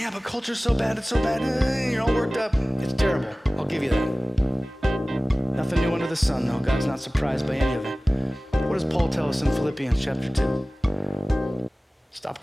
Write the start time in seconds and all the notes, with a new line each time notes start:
0.69 C2, kick
1.14 D2 D#4 G4 C5, kick, closed hi-hat
1.39 D#2 D#4 G4 C5
1.61 C2, kick, cross-stick
2.07 A#1 D#4 G4 C5, kick, closed hi-hat
2.31 D#4 G4 C5
2.53 C2, kick, cross-stick
2.78 G4 C5
2.99 C2 D#4 G4 C5, kick, closed hi-hat
3.46 G1, kick, cross-stick
3.91 B1 D#4 G4 C5, kick, closed hi-hat
4.38 C2, kick
4.83 A#1 D#4 G4 C5, kick, closed hi-hat
5.08 C2 D#4 G4 C5
5.30 C2, kick, cross-stick
5.75 A#1 D#4 G4 C5, kick, closed hi-hat
5.99 D#4 G4 C5
6.22 C2, kick
6.68 C2 D#4 G4 C5, kick, closed hi-hat
6.93 G4 C5
7.15 D2, kick, cross-stick
7.60 D#4 G4 C5, kick, closed hi-hat
7.84 D#4 G4 C5
8.07 C2, kick
8.53 D2 D#4 G4 C5, kick, closed hi-hat
8.79 D#2
8.99 C2, kick, cross-stick
9.45 A#1 D#4 G4 C5, kick, closed hi-hat
9.91 C2, kick, cross-stick
10.16 G4 C5
10.37 C2 D#4 G4 C5, kick, closed hi-hat
10.84 G1, kick, cross-stick
11.29 B1 D#4 G4 C5, kick, closed hi-hat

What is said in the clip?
yeah, but culture's so bad, it's so bad, eh, you're all worked up. It's terrible. I'll give you that. Nothing new under the sun, though. God's not surprised by any of it. What does Paul tell us in Philippians chapter 2? Stop